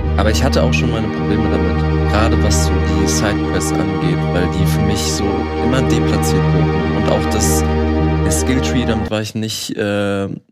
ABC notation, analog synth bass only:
X:1
M:4/4
L:1/8
Q:1/4=53
K:D#phr
V:1 name="Analog synth bass" clef=bass
D, D, D, D, D, D, D, D, | D, D, D, D, D, D, D, D, |]